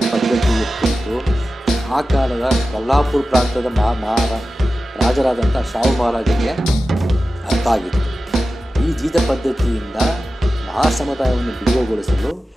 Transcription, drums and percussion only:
0.01 snare medium
0.01 tambourine medium
0.13 snare medium
0.22 snare loud
0.32 snare medium
0.42 kick loud
0.42 crash loud
0.42 crash medium
0.83 kick loud
0.83 snare loud
0.83 tambourine medium
0.83 crash medium
1.26 kick loud
1.26 crash medium
1.68 kick loud
1.68 snare loud
1.68 tambourine medium
1.68 crash medium
2.09 kick loud
2.09 crash medium
2.51 kick loud
2.51 snare loud
2.51 tambourine loud
2.51 crash medium
2.93 kick loud
2.93 crash medium
3.34 kick loud
3.34 snare loud
3.34 tambourine loud
3.34 crash medium
3.76 kick loud
3.76 crash medium
4.17 kick loud
4.17 snare loud
4.17 tambourine loud
4.17 crash medium
4.60 kick loud
4.60 crash medium
5.01 kick loud
5.01 snare loud
5.01 tambourine medium
5.01 crash medium
5.42 kick loud
5.42 crash medium
5.83 kick loud
5.83 snare loud
5.83 tambourine loud
5.83 crash medium
6.26 kick loud
6.26 snare medium
6.39 snare medium
6.58 high tom medium
6.66 kick loud
6.66 mid tom loud
6.66 tambourine medium
6.89 floor tom loud
7.00 floor tom medium
7.10 kick loud
7.10 crash medium
7.50 kick loud
7.50 snare loud
7.50 tambourine medium
7.50 crash medium
7.93 kick medium
7.93 crash medium
8.34 kick loud
8.34 snare loud
8.34 tambourine medium
8.34 crash medium
8.75 kick loud
8.75 crash medium
9.18 kick loud
9.18 snare loud
9.18 tambourine medium
9.18 crash medium
9.59 kick loud
9.59 crash medium
10.00 kick loud
10.00 snare loud
10.00 tambourine medium
10.00 crash medium
10.42 kick loud
10.42 crash medium
10.83 kick loud
10.83 snare loud
10.83 tambourine loud
10.83 crash medium
11.25 kick loud
11.25 crash medium
11.67 kick loud
11.67 snare loud
11.67 tambourine medium
11.67 crash medium
12.08 kick loud
12.08 crash medium

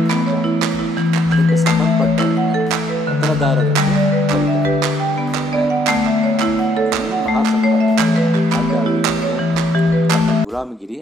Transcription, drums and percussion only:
0.11 clap soft
0.29 clap soft
0.62 clap medium
0.98 clap soft
1.14 clap soft
1.32 clap soft
1.67 clap medium
1.84 clap soft
2.19 clap soft
2.72 clap medium
3.24 clap soft
3.77 clap medium
3.95 clap soft
4.30 clap soft
4.83 clap medium
5.35 clap soft
5.87 clap medium
6.05 clap soft
6.40 clap soft
6.93 clap medium
7.46 clap soft
7.99 clap medium
8.16 clap soft
8.35 clap soft
8.52 clap soft
9.05 clap medium
9.57 clap soft
10.11 clap medium
10.29 clap soft

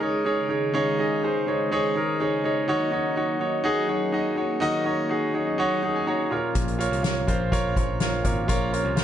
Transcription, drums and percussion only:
6.55 kick medium
6.55 closed hi-hat medium
6.68 closed hi-hat soft
6.80 closed hi-hat medium
6.93 closed hi-hat soft
7.04 snare medium
7.04 closed hi-hat medium
7.28 kick medium
7.28 closed hi-hat medium
7.52 kick medium
7.52 closed hi-hat medium
7.76 kick medium
7.76 closed hi-hat medium
8.00 snare medium
8.00 closed hi-hat medium
8.25 kick medium
8.25 closed hi-hat medium
8.49 kick medium
8.49 closed hi-hat medium
8.74 closed hi-hat medium
8.97 snare loud
8.97 closed hi-hat medium

